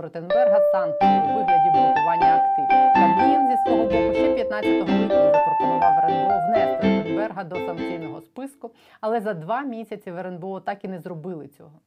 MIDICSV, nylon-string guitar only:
0, 0, Header, 1, 3, 480
1, 0, Start_track
1, 0, Key_signature, 0, "major"
1, 0, Tempo, 483481
1, 1012, Time_signature, 4, 2, 24, 8
1, 10441, End_track
2, 0, Start_track
2, 0, Title_t, "Nylon-string guitar"
2, 0, Program_c, 0, 24
2, 998, Note_on_c, 0, 55, 67
2, 1006, Note_on_c, 0, 60, 69
2, 1013, Note_on_c, 0, 62, 69
2, 1016, Note_on_c, 0, 67, 77
2, 1149, Note_off_c, 0, 55, 0
2, 1153, Note_off_c, 0, 60, 0
2, 1157, Note_off_c, 0, 62, 0
2, 1158, Note_off_c, 0, 67, 0
2, 1253, Note_on_c, 0, 62, 41
2, 1275, Note_on_c, 0, 60, 37
2, 1396, Note_off_c, 0, 62, 0
2, 1407, Note_off_c, 0, 60, 0
2, 1726, Note_on_c, 0, 67, 52
2, 1738, Note_on_c, 0, 62, 48
2, 1754, Note_on_c, 0, 60, 44
2, 1872, Note_off_c, 0, 67, 0
2, 1878, Note_off_c, 0, 62, 0
2, 1886, Note_off_c, 0, 60, 0
2, 2188, Note_on_c, 0, 67, 54
2, 2207, Note_on_c, 0, 62, 44
2, 2222, Note_on_c, 0, 60, 40
2, 2343, Note_off_c, 0, 67, 0
2, 2352, Note_off_c, 0, 62, 0
2, 2360, Note_off_c, 0, 60, 0
2, 2672, Note_on_c, 0, 67, 44
2, 2692, Note_on_c, 0, 62, 44
2, 2706, Note_on_c, 0, 60, 44
2, 2825, Note_off_c, 0, 67, 0
2, 2835, Note_off_c, 0, 62, 0
2, 2842, Note_off_c, 0, 60, 0
2, 2918, Note_on_c, 0, 55, 58
2, 2927, Note_on_c, 0, 60, 73
2, 2934, Note_on_c, 0, 64, 74
2, 2942, Note_on_c, 0, 67, 67
2, 3068, Note_off_c, 0, 55, 0
2, 3072, Note_off_c, 0, 60, 0
2, 3076, Note_off_c, 0, 64, 0
2, 3080, Note_off_c, 0, 67, 0
2, 3144, Note_on_c, 0, 67, 54
2, 3166, Note_on_c, 0, 64, 45
2, 3175, Note_on_c, 0, 60, 42
2, 3301, Note_off_c, 0, 67, 0
2, 3312, Note_off_c, 0, 64, 0
2, 3316, Note_off_c, 0, 60, 0
2, 3629, Note_on_c, 0, 67, 53
2, 3649, Note_on_c, 0, 64, 48
2, 3661, Note_on_c, 0, 60, 46
2, 3783, Note_off_c, 0, 67, 0
2, 3793, Note_off_c, 0, 64, 0
2, 3799, Note_off_c, 0, 60, 0
2, 3874, Note_on_c, 0, 53, 67
2, 3891, Note_on_c, 0, 64, 70
2, 3899, Note_on_c, 0, 69, 77
2, 4026, Note_off_c, 0, 53, 0
2, 4035, Note_off_c, 0, 64, 0
2, 4039, Note_off_c, 0, 69, 0
2, 4117, Note_on_c, 0, 69, 55
2, 4139, Note_on_c, 0, 64, 43
2, 4153, Note_on_c, 0, 60, 40
2, 4268, Note_off_c, 0, 69, 0
2, 4279, Note_off_c, 0, 64, 0
2, 4286, Note_off_c, 0, 60, 0
2, 4591, Note_on_c, 0, 69, 58
2, 4610, Note_on_c, 0, 64, 52
2, 4625, Note_on_c, 0, 60, 44
2, 4746, Note_off_c, 0, 69, 0
2, 4755, Note_off_c, 0, 64, 0
2, 4762, Note_off_c, 0, 60, 0
2, 4828, Note_on_c, 0, 55, 71
2, 4842, Note_on_c, 0, 60, 78
2, 4847, Note_on_c, 0, 62, 72
2, 4854, Note_on_c, 0, 67, 86
2, 4984, Note_off_c, 0, 55, 0
2, 4991, Note_off_c, 0, 60, 0
2, 4994, Note_off_c, 0, 62, 0
2, 4997, Note_off_c, 0, 67, 0
2, 5069, Note_on_c, 0, 67, 48
2, 5089, Note_on_c, 0, 62, 42
2, 5107, Note_on_c, 0, 60, 44
2, 5225, Note_off_c, 0, 67, 0
2, 5235, Note_off_c, 0, 62, 0
2, 5244, Note_off_c, 0, 60, 0
2, 5558, Note_on_c, 0, 67, 55
2, 5574, Note_on_c, 0, 62, 50
2, 5590, Note_on_c, 0, 60, 48
2, 5710, Note_off_c, 0, 67, 0
2, 5718, Note_off_c, 0, 62, 0
2, 5726, Note_off_c, 0, 60, 0
2, 6038, Note_on_c, 0, 67, 50
2, 6054, Note_on_c, 0, 62, 47
2, 6068, Note_on_c, 0, 60, 38
2, 6191, Note_off_c, 0, 67, 0
2, 6199, Note_off_c, 0, 62, 0
2, 6206, Note_off_c, 0, 60, 0
2, 6511, Note_on_c, 0, 67, 57
2, 6531, Note_on_c, 0, 62, 39
2, 6545, Note_on_c, 0, 60, 39
2, 6668, Note_off_c, 0, 67, 0
2, 6678, Note_off_c, 0, 62, 0
2, 6685, Note_off_c, 0, 60, 0
2, 6766, Note_on_c, 0, 55, 71
2, 6776, Note_on_c, 0, 60, 63
2, 6784, Note_on_c, 0, 64, 70
2, 6786, Note_on_c, 0, 69, 72
2, 6916, Note_off_c, 0, 55, 0
2, 6921, Note_off_c, 0, 60, 0
2, 6925, Note_off_c, 0, 64, 0
2, 6926, Note_off_c, 0, 69, 0
2, 7003, Note_on_c, 0, 69, 50
2, 7022, Note_on_c, 0, 64, 42
2, 7035, Note_on_c, 0, 60, 41
2, 7155, Note_off_c, 0, 69, 0
2, 7164, Note_off_c, 0, 64, 0
2, 7170, Note_off_c, 0, 60, 0
2, 7491, Note_on_c, 0, 69, 68
2, 7521, Note_on_c, 0, 60, 48
2, 7639, Note_off_c, 0, 69, 0
2, 7654, Note_off_c, 0, 60, 0
2, 7714, Note_on_c, 0, 60, 77
2, 7724, Note_on_c, 0, 64, 83
2, 7739, Note_on_c, 0, 69, 82
2, 7871, Note_off_c, 0, 60, 0
2, 7876, Note_off_c, 0, 64, 0
2, 7883, Note_off_c, 0, 69, 0
2, 7957, Note_on_c, 0, 69, 56
2, 7991, Note_on_c, 0, 64, 38
2, 8112, Note_off_c, 0, 69, 0
2, 8129, Note_off_c, 0, 64, 0
2, 8443, Note_on_c, 0, 69, 58
2, 8480, Note_on_c, 0, 64, 42
2, 8595, Note_off_c, 0, 69, 0
2, 8614, Note_off_c, 0, 64, 0
2, 10441, End_track
3, 0, Start_track
3, 0, Title_t, "Muted nylon-string guitar strokes"
3, 1235, Note_on_c, 9, 29, 48
3, 1335, Note_off_c, 9, 29, 0
3, 3884, Note_on_c, 9, 29, 68
3, 3984, Note_off_c, 9, 29, 0
3, 7504, Note_on_c, 9, 29, 49
3, 7603, Note_off_c, 9, 29, 0
3, 10441, End_track
0, 0, End_of_file